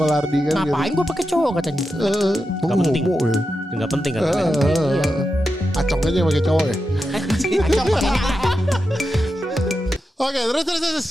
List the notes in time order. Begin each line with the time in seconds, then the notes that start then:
Already playing: F#5
0.08 closed hi-hat
0.23 F#4
0.37 C#4
0.51 F#3, closed hi-hat
0.79 C#4
0.93 E3
1.08 closed hi-hat
1.22 F#4, closed hi-hat
1.36 C#4
1.50 F#3
1.64 closed hi-hat
1.78 C#4, closed hi-hat
1.81 closed hi-hat
1.83 closed hi-hat
1.85 closed hi-hat
1.88 closed hi-hat
1.90 E3, closed hi-hat
2.14 closed hi-hat
2.21 F#4, closed hi-hat
2.35 C#4, closed hi-hat
2.49 F#3
2.77 C#4
2.84 closed hi-hat
2.91 E3
3.20 F#4, closed hi-hat
3.34 C#4, closed hi-hat
3.48 F#3
3.76 C#4
3.91 E3, closed hi-hat
4.05 closed hi-hat
4.19 F#4
4.33 C#4 F#5, closed hi-hat
4.47 F#3
4.54 closed hi-hat
4.61 F#2 F#3 D#5, kick
4.75 F#3, closed hi-hat
4.90 C#5
5.04 C#4, kick, closed hi-hat, claves
5.18 F#3
5.32 C#2
5.46 F#4, snare
5.60 F#2 F#3
5.75 F#1 F#3 B4, closed hi-hat
5.89 claves
6.03 C#4 A#4, kick, closed hi-hat
6.17 F#2 F#3
6.31 closed hi-hat
6.45 F#4
6.59 A#2 F#3 G#4, snare, claves
6.74 F#3, closed hi-hat
6.88 F#2
7.02 C#4, closed hi-hat
7.16 F#3
7.30 kick, closed hi-hat
7.44 F#4, claves
7.58 C#2 F#3
7.73 F#3, snare, closed hi-hat
7.87 F#2, kick
8.01 F#1 C#4, closed hi-hat
8.15 F#3, kick, claves
8.29 closed hi-hat, percussion blips
8.43 F#2 F#4, kick
8.57 F#3
8.72 F#3, closed hi-hat, percussion blips
8.86 A#2 A4
9.00 C#4, closed hi-hat, claves
9.14 D2 F#3, kick
9.42 F#4 B4
9.49 C#5
9.57 F#3 B4, kick
9.71 F#3, closed hi-hat, claves
9.85 A1
9.92 snare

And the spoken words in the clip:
kalau Ardi kan gitu. Ngapain gue pakai cowok katanya? Eh, Nggak penting. homo gitu. Itu nggak penting kan? Eh, katanya. penting, eh, iya. eh. Acong aja yang pakai cowok ya. Acong pakainya Oke, terus terus terus.